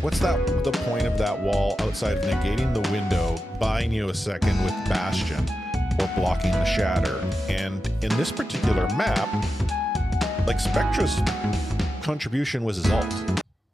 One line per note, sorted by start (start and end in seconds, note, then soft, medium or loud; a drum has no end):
0.00 0.17 A3 medium
0.00 0.17 B3 medium
0.00 0.18 E4 medium
0.00 0.18 G#4 medium
0.12 0.20 D#1 medium
0.12 snare medium
0.12 closed hi-hat medium
0.20 0.43 E1 loud
0.20 2.27 B3 medium
0.20 2.28 C#4 medium
0.20 2.28 F#4 medium
0.20 2.29 G#4 medium
0.20 0.77 B4 loud
0.20 kick loud
0.20 closed hi-hat medium
0.47 0.62 E1 loud
0.47 kick medium
0.47 closed hi-hat medium
0.65 closed hi-hat soft
0.74 1.30 D#5 loud
0.74 snare loud
0.74 clap medium
0.74 closed hi-hat medium
1.00 1.22 E1 medium
1.00 kick medium
1.00 closed hi-hat medium
1.18 closed hi-hat soft
1.26 1.80 E5 loud
1.26 closed hi-hat medium
1.44 1.47 F#1 soft
1.53 1.67 F#1 medium
1.53 closed hi-hat medium
1.70 closed hi-hat medium
1.79 1.94 G#1 medium
1.79 snare loud
1.79 clap medium
1.79 closed hi-hat medium
2.05 2.20 D#1 medium
2.05 2.34 C#5 loud
2.05 kick medium
2.05 closed hi-hat medium
2.23 snare medium
2.23 closed hi-hat soft
2.31 2.54 E1 medium
2.31 4.38 B3 medium
2.31 4.38 C#4 medium
2.31 4.39 F#4 medium
2.31 4.39 B4 medium
2.31 2.61 F#5 loud
2.31 kick loud
2.31 closed hi-hat medium
2.58 2.73 E1 medium
2.58 2.78 E5 loud
2.58 kick medium
2.58 closed hi-hat medium
2.75 3.55 F#5 loud
2.75 closed hi-hat soft
2.84 snare loud
2.84 clap medium
2.84 closed hi-hat medium
3.11 3.33 F#1 medium
3.11 kick medium
3.11 snare medium
3.11 open hi-hat medium
3.28 closed hi-hat soft
3.37 closed hi-hat medium
3.54 3.58 F#1 soft
3.63 3.78 F#1 medium
3.63 closed hi-hat medium
3.81 kick medium
3.81 closed hi-hat medium
4.41 4.65 F#1 loud
4.41 6.50 G#3 medium
4.41 6.48 A3 medium
4.41 6.49 B3 medium
4.41 6.49 E4 medium
4.41 4.71 F#5 loud
4.41 kick loud
4.41 closed hi-hat medium
4.41 crash medium
4.68 5.22 A5 loud
4.68 closed hi-hat medium
4.86 4.94 F#1 medium
4.86 closed hi-hat soft
4.95 snare loud
4.95 clap medium
4.95 closed hi-hat medium
5.12 5.20 F#2 loud
5.21 kick medium
5.21 snare medium
5.21 open hi-hat medium
5.39 5.46 B1 loud
5.39 kick medium
5.39 closed hi-hat soft
5.47 5.76 G#5 loud
5.47 closed hi-hat medium
5.74 5.96 B1 medium
5.74 6.00 F#5 loud
5.74 kick medium
5.74 closed hi-hat medium
5.91 kick medium
5.91 closed hi-hat medium
6.00 6.28 F#5 loud
6.00 snare loud
6.00 clap medium
6.00 closed hi-hat medium
6.17 6.25 A1 loud
6.17 kick loud
6.26 6.41 E1 medium
6.26 6.52 E5 loud
6.26 closed hi-hat medium
6.44 6.51 F1 medium
6.44 snare medium
6.44 closed hi-hat medium
6.52 6.75 F#1 loud
6.52 8.07 A3 medium
6.52 8.07 B3 medium
6.52 8.08 E4 medium
6.52 8.08 B4 medium
6.52 7.07 E5 loud
6.52 closed hi-hat medium
6.79 kick medium
6.79 closed hi-hat medium
6.96 7.04 F#1 loud
6.96 kick medium
6.96 closed hi-hat soft
7.05 7.12 F#2 medium
7.05 7.58 C#5 medium
7.05 snare loud
7.05 clap loud
7.05 closed hi-hat medium
7.22 7.30 F#2 loud
7.32 kick medium
7.32 open hi-hat medium
7.49 7.57 F#1 loud
7.49 closed hi-hat soft
7.58 closed hi-hat medium
7.84 8.07 A1 medium
7.84 closed hi-hat medium
8.02 closed hi-hat medium
8.10 8.63 A3 medium
8.10 8.62 B3 soft
8.10 8.64 E4 soft
8.10 8.64 G#4 medium
8.10 snare loud
8.10 clap medium
8.10 closed hi-hat medium
8.37 closed hi-hat medium
8.55 snare medium
8.55 closed hi-hat medium
8.62 8.86 G#1 loud
8.62 10.69 G#3 medium
8.62 10.70 B3 medium
8.62 10.70 D#4 medium
8.62 8.72 F4 medium
8.62 8.92 F#5 loud
8.62 kick loud
8.62 closed hi-hat medium
8.71 10.74 F#4 medium
8.90 9.43 A5 loud
8.90 closed hi-hat medium
9.07 9.15 G#1 medium
9.07 closed hi-hat soft
9.16 snare loud
9.16 clap loud
9.16 closed hi-hat medium
9.33 9.41 G#2 loud
9.42 kick medium
9.42 snare medium
9.42 open hi-hat medium
9.60 9.67 G#1 loud
9.60 kick medium
9.60 closed hi-hat soft
9.69 9.98 G#5 loud
9.69 closed hi-hat medium
9.95 10.17 G#1 medium
9.95 10.24 F#5 loud
9.95 kick medium
9.95 closed hi-hat medium
10.12 kick loud
10.12 closed hi-hat medium
10.21 10.50 D#5 loud
10.21 snare loud
10.21 clap medium
10.21 closed hi-hat medium
10.39 10.46 F#1 medium
10.39 kick loud
10.48 10.62 F#1 medium
10.48 10.75 F#5 loud
10.48 closed hi-hat medium
10.65 10.73 G1 medium
10.65 snare medium
10.65 closed hi-hat medium
10.73 10.96 G#1 loud
10.73 11.77 G#3 medium
10.73 11.77 B3 medium
10.73 11.77 D#4 medium
10.73 10.83 E4 medium
10.73 11.30 G#5 loud
10.73 closed hi-hat medium
10.82 11.81 F#4 medium
11.00 kick medium
11.00 closed hi-hat medium
11.17 11.25 G#1 loud
11.17 kick medium
11.17 closed hi-hat soft
11.27 11.80 F#5 medium
11.27 snare loud
11.27 clap loud
11.27 closed hi-hat medium
11.44 11.52 G#2 loud
11.53 kick medium
11.53 snare medium
11.53 open hi-hat medium
11.70 11.78 G#1 loud
11.70 closed hi-hat soft
11.79 kick loud
11.79 snare medium
12.83 12.99 F#1 loud
12.83 13.41 A3 medium
12.83 13.41 B3 medium
12.83 13.41 E4 medium
12.83 13.41 G#4 medium
12.83 kick loud
12.83 closed hi-hat medium
12.83 tambourine medium
13.02 closed hi-hat medium
13.11 13.18 F#2 soft
13.11 closed hi-hat medium
13.11 tambourine medium
13.28 13.36 F#2 medium
13.28 closed hi-hat medium
13.37 13.41 D#5 loud
13.37 snare loud
13.37 clap medium
13.37 closed hi-hat medium
13.37 tambourine medium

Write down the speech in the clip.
what's that the point of that wall outside of negating the window, buying you a second with Bastion or blocking the shatter? And in this particular map, like Spectra's contribution was his alt.